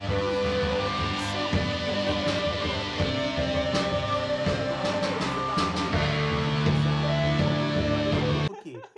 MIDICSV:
0, 0, Header, 1, 6, 480
1, 0, Start_track
1, 0, Tempo, 731707
1, 44, Time_signature, 4, 2, 24, 8
1, 5561, End_track
2, 0, Start_track
2, 0, Title_t, "Lead electric guitar"
2, 0, Program_c, 0, 29
2, 62, Note_on_c, 0, 71, 84
2, 507, Note_off_c, 0, 71, 0
2, 527, Note_on_c, 0, 72, 82
2, 860, Note_off_c, 0, 72, 0
2, 884, Note_on_c, 0, 74, 87
2, 917, Note_off_c, 0, 74, 0
2, 1010, Note_on_c, 0, 74, 97
2, 1713, Note_off_c, 0, 74, 0
2, 1716, Note_on_c, 0, 72, 78
2, 1781, Note_off_c, 0, 72, 0
2, 1959, Note_on_c, 0, 74, 92
2, 3376, Note_off_c, 0, 74, 0
2, 4612, Note_on_c, 0, 76, 78
2, 4849, Note_on_c, 0, 74, 89
2, 4855, Note_off_c, 0, 76, 0
2, 5341, Note_off_c, 0, 74, 0
2, 5344, Note_on_c, 0, 72, 81
2, 5378, Note_off_c, 0, 72, 0
2, 5392, Note_on_c, 0, 71, 73
2, 5428, Note_off_c, 0, 71, 0
2, 5447, Note_on_c, 0, 72, 82
2, 5561, Note_off_c, 0, 72, 0
2, 5561, End_track
3, 0, Start_track
3, 0, Title_t, "String section"
3, 0, Program_c, 1, 48
3, 0, Note_on_c, 1, 55, 70
3, 0, Note_on_c, 1, 62, 60
3, 0, Note_on_c, 1, 74, 77
3, 0, Note_on_c, 1, 83, 64
3, 1937, Note_off_c, 1, 83, 0
3, 1973, Note_on_c, 1, 60, 65
3, 1981, Note_on_c, 1, 72, 61
3, 3857, Note_off_c, 1, 55, 0
3, 3869, Note_off_c, 1, 74, 0
3, 3870, Note_off_c, 1, 60, 0
3, 3870, Note_off_c, 1, 62, 0
3, 3874, Note_off_c, 1, 72, 0
3, 3900, Note_on_c, 1, 74, 83
3, 3905, Note_on_c, 1, 64, 67
3, 3907, Note_on_c, 1, 62, 64
3, 3908, Note_on_c, 1, 53, 69
3, 3908, Note_on_c, 1, 69, 66
3, 5561, Note_off_c, 1, 53, 0
3, 5561, Note_off_c, 1, 62, 0
3, 5561, Note_off_c, 1, 64, 0
3, 5561, Note_off_c, 1, 69, 0
3, 5561, Note_off_c, 1, 74, 0
3, 5561, End_track
4, 0, Start_track
4, 0, Title_t, "Distorted electric guitar"
4, 0, Program_c, 2, 30
4, 0, Note_on_c, 2, 62, 75
4, 51, Note_on_c, 2, 43, 66
4, 291, Note_off_c, 2, 62, 0
4, 294, Note_on_c, 2, 59, 59
4, 519, Note_on_c, 2, 67, 68
4, 768, Note_on_c, 2, 62, 64
4, 1011, Note_off_c, 2, 59, 0
4, 1019, Note_on_c, 2, 59, 78
4, 1240, Note_off_c, 2, 62, 0
4, 1243, Note_on_c, 2, 62, 64
4, 1247, Note_off_c, 2, 43, 0
4, 1488, Note_on_c, 2, 55, 67
4, 1721, Note_off_c, 2, 67, 0
4, 1728, Note_off_c, 2, 62, 0
4, 1731, Note_on_c, 2, 62, 65
4, 1962, Note_on_c, 2, 48, 68
4, 1966, Note_off_c, 2, 55, 0
4, 1971, Note_off_c, 2, 59, 0
4, 1982, Note_off_c, 2, 62, 0
4, 2202, Note_on_c, 2, 60, 69
4, 2444, Note_on_c, 2, 67, 66
4, 2683, Note_on_c, 2, 62, 64
4, 2920, Note_off_c, 2, 60, 0
4, 2928, Note_on_c, 2, 60, 79
4, 3157, Note_off_c, 2, 62, 0
4, 3163, Note_off_c, 2, 48, 0
4, 3165, Note_on_c, 2, 62, 64
4, 3399, Note_on_c, 2, 55, 74
4, 3632, Note_off_c, 2, 62, 0
4, 3640, Note_on_c, 2, 62, 57
4, 3644, Note_off_c, 2, 67, 0
4, 3870, Note_on_c, 2, 50, 87
4, 3882, Note_off_c, 2, 55, 0
4, 3882, Note_off_c, 2, 62, 0
4, 3885, Note_on_c, 2, 57, 83
4, 3886, Note_off_c, 2, 60, 0
4, 3898, Note_on_c, 2, 62, 96
4, 5561, Note_off_c, 2, 50, 0
4, 5561, Note_off_c, 2, 57, 0
4, 5561, Note_off_c, 2, 62, 0
4, 5561, End_track
5, 0, Start_track
5, 0, Title_t, "Picked electric bass"
5, 0, Program_c, 3, 34
5, 47, Note_on_c, 3, 31, 91
5, 241, Note_off_c, 3, 31, 0
5, 281, Note_on_c, 3, 31, 90
5, 477, Note_off_c, 3, 31, 0
5, 518, Note_on_c, 3, 31, 88
5, 911, Note_off_c, 3, 31, 0
5, 1004, Note_on_c, 3, 41, 101
5, 1199, Note_off_c, 3, 41, 0
5, 1246, Note_on_c, 3, 43, 93
5, 1440, Note_off_c, 3, 43, 0
5, 1478, Note_on_c, 3, 31, 91
5, 1675, Note_off_c, 3, 31, 0
5, 1729, Note_on_c, 3, 31, 73
5, 1922, Note_off_c, 3, 31, 0
5, 1968, Note_on_c, 3, 36, 94
5, 2162, Note_off_c, 3, 36, 0
5, 2223, Note_on_c, 3, 36, 85
5, 2410, Note_off_c, 3, 36, 0
5, 2452, Note_on_c, 3, 36, 85
5, 2839, Note_off_c, 3, 36, 0
5, 2928, Note_on_c, 3, 36, 101
5, 3122, Note_off_c, 3, 36, 0
5, 3169, Note_on_c, 3, 31, 83
5, 3362, Note_off_c, 3, 31, 0
5, 3412, Note_on_c, 3, 36, 86
5, 3604, Note_off_c, 3, 36, 0
5, 3652, Note_on_c, 3, 40, 82
5, 3844, Note_off_c, 3, 40, 0
5, 3888, Note_on_c, 3, 38, 92
5, 4099, Note_off_c, 3, 38, 0
5, 4134, Note_on_c, 3, 36, 93
5, 4343, Note_off_c, 3, 36, 0
5, 4368, Note_on_c, 3, 38, 89
5, 4791, Note_off_c, 3, 38, 0
5, 4849, Note_on_c, 3, 45, 96
5, 5060, Note_off_c, 3, 45, 0
5, 5096, Note_on_c, 3, 38, 85
5, 5303, Note_off_c, 3, 38, 0
5, 5327, Note_on_c, 3, 38, 88
5, 5538, Note_off_c, 3, 38, 0
5, 5561, End_track
6, 0, Start_track
6, 0, Title_t, "Drums"
6, 45, Note_on_c, 9, 43, 85
6, 110, Note_off_c, 9, 43, 0
6, 286, Note_on_c, 9, 43, 78
6, 352, Note_off_c, 9, 43, 0
6, 402, Note_on_c, 9, 43, 84
6, 468, Note_off_c, 9, 43, 0
6, 644, Note_on_c, 9, 43, 83
6, 709, Note_off_c, 9, 43, 0
6, 1002, Note_on_c, 9, 43, 82
6, 1003, Note_on_c, 9, 36, 115
6, 1068, Note_off_c, 9, 43, 0
6, 1069, Note_off_c, 9, 36, 0
6, 1362, Note_on_c, 9, 43, 79
6, 1427, Note_off_c, 9, 43, 0
6, 1485, Note_on_c, 9, 38, 75
6, 1550, Note_off_c, 9, 38, 0
6, 1608, Note_on_c, 9, 43, 73
6, 1673, Note_off_c, 9, 43, 0
6, 1729, Note_on_c, 9, 43, 82
6, 1794, Note_off_c, 9, 43, 0
6, 1964, Note_on_c, 9, 43, 87
6, 1966, Note_on_c, 9, 36, 107
6, 2030, Note_off_c, 9, 43, 0
6, 2032, Note_off_c, 9, 36, 0
6, 2205, Note_on_c, 9, 43, 80
6, 2270, Note_off_c, 9, 43, 0
6, 2327, Note_on_c, 9, 43, 87
6, 2392, Note_off_c, 9, 43, 0
6, 2449, Note_on_c, 9, 38, 89
6, 2515, Note_off_c, 9, 38, 0
6, 2569, Note_on_c, 9, 43, 78
6, 2569, Note_on_c, 9, 47, 74
6, 2634, Note_off_c, 9, 43, 0
6, 2634, Note_off_c, 9, 47, 0
6, 2928, Note_on_c, 9, 36, 112
6, 2928, Note_on_c, 9, 38, 55
6, 2993, Note_off_c, 9, 38, 0
6, 2994, Note_off_c, 9, 36, 0
6, 3171, Note_on_c, 9, 38, 73
6, 3237, Note_off_c, 9, 38, 0
6, 3290, Note_on_c, 9, 38, 61
6, 3356, Note_off_c, 9, 38, 0
6, 3409, Note_on_c, 9, 38, 69
6, 3474, Note_off_c, 9, 38, 0
6, 3651, Note_on_c, 9, 38, 88
6, 3717, Note_off_c, 9, 38, 0
6, 3772, Note_on_c, 9, 38, 73
6, 3838, Note_off_c, 9, 38, 0
6, 3889, Note_on_c, 9, 43, 81
6, 3889, Note_on_c, 9, 49, 102
6, 3890, Note_on_c, 9, 36, 100
6, 3955, Note_off_c, 9, 36, 0
6, 3955, Note_off_c, 9, 43, 0
6, 3955, Note_off_c, 9, 49, 0
6, 4129, Note_on_c, 9, 43, 83
6, 4194, Note_off_c, 9, 43, 0
6, 4370, Note_on_c, 9, 36, 117
6, 4436, Note_off_c, 9, 36, 0
6, 4731, Note_on_c, 9, 43, 66
6, 4797, Note_off_c, 9, 43, 0
6, 4849, Note_on_c, 9, 36, 111
6, 4915, Note_off_c, 9, 36, 0
6, 5087, Note_on_c, 9, 43, 83
6, 5087, Note_on_c, 9, 47, 78
6, 5153, Note_off_c, 9, 43, 0
6, 5153, Note_off_c, 9, 47, 0
6, 5328, Note_on_c, 9, 36, 106
6, 5394, Note_off_c, 9, 36, 0
6, 5446, Note_on_c, 9, 43, 79
6, 5512, Note_off_c, 9, 43, 0
6, 5561, End_track
0, 0, End_of_file